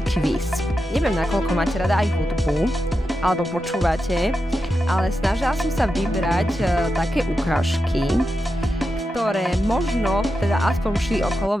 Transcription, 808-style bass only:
Already playing: E1
0.42 B1
0.78 G1
0.95 E1
1.85 E2
2.20 D1
2.38 E1
3.81 E1
4.71 E2
5.06 D1
5.24 E1
6.31 E2
6.49 G1
6.67 E1
7.56 E2
7.92 D1
8.10 E1
9.53 E1
10.42 E2
10.78 D1
10.96 E1

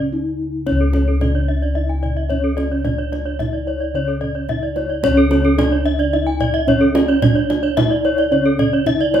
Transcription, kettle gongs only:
Already playing: C#3
0.12 D4
0.67 C#4
0.72 C#2
1.21 D4
2.30 D4
2.84 D4
3.39 D4
3.94 C#3
4.49 D4
5.03 C#4
5.08 C#2
7.22 D4
8.33 C#3
8.87 D4

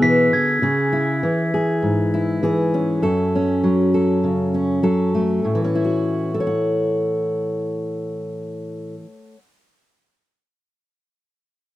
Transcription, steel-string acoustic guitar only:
Already playing: B2 B3 E4 G#4
0.02 E3
0.33 D3
0.62 C#3 G#4
0.93 E4
1.23 E3
1.54 G#4
1.82 G#2
2.14 E4
2.43 E3 G#4
2.74 C#4
3.02 F#2 A4
3.35 C#4
3.63 F#3
3.94 A4
4.24 C#3
4.54 C#4
4.83 F#3 A4
5.15 A3
5.45 A2
5.55 E3
5.64 C#4
5.75 E4
5.85 F#4
6.34 A4
6.40 C#5
6.47 F#5

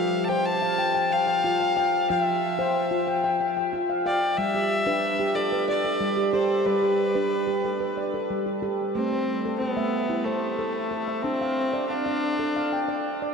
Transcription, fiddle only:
Already playing: F5
0.24 A5
0.29 G5
0.46 A5
1.12 F5
2.10 E5
4.06 D5
4.37 E5
5.35 D5
5.69 D5
6.32 C5
6.66 B4
8.95 C4
9.58 B3
10.24 A3
11.22 C4
11.88 D4

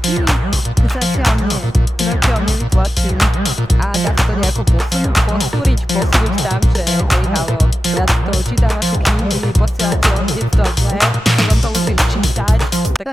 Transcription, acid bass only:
0.04 F3
0.16 A#1
0.28 A#2
0.41 G#3
0.53 A#2
0.65 A#2
0.77 A#2
1.01 F3
1.14 A#1
1.26 A#2
1.39 G#3
1.51 A#2
1.63 A#2
1.75 A#2
1.99 F3
2.12 A#1
2.24 A#2
2.36 G#3
2.48 A#2
2.61 A#2
2.72 A#2
2.97 F3
3.09 A#1
3.21 A#2
3.33 G#3
3.45 A#2
3.58 A#2
3.70 A#2
3.94 F3
4.06 A#1
4.18 A#2
4.31 G#3
4.43 A#2
4.55 A#2
4.67 A#2
4.91 F3
5.04 A#1
5.16 A#2
5.29 G#3
5.40 A#2
5.53 A#2
5.65 A#2
5.89 F3
6.02 A#1
6.14 A#2
6.26 G#3
6.38 A#2
6.51 A#2
6.62 A#2
6.87 F3
6.99 A#1
7.11 A#2
7.24 G#3
7.36 A#2
7.48 A#2
7.60 A#2
7.85 F3
7.97 A#1
8.09 A#2
8.21 G#3
8.33 A#2
8.46 A#2
8.58 A#2
8.82 F3
8.94 A#1
9.19 G#3
9.31 A#2
9.43 A#2
9.55 A#2
9.80 F3
9.92 A#1
10.04 A#2
10.17 G#3
10.29 A#2
10.41 A#2
10.53 A#2
10.77 A#2
10.90 A#3
11.02 A#2
11.14 A#2
11.26 A#2
11.38 G#2
11.50 A#2
11.63 C#3
11.75 F3
11.87 A#1
11.99 A#2
12.12 G#3
12.23 A#2
12.36 A#2
12.48 A#2
12.60 C#3
12.72 F3
12.85 A#1

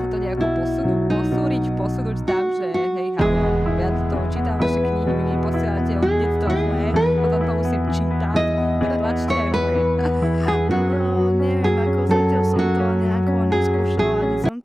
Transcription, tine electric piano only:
Already playing: B1
0.85 B1
1.31 B1
3.19 E2
4.60 E2
5.06 E2
6.47 D#2
6.94 E2
8.34 E2
8.81 E2
10.22 E2
10.69 F#2
12.09 F#2
12.56 F#2
13.97 A1
14.43 B1

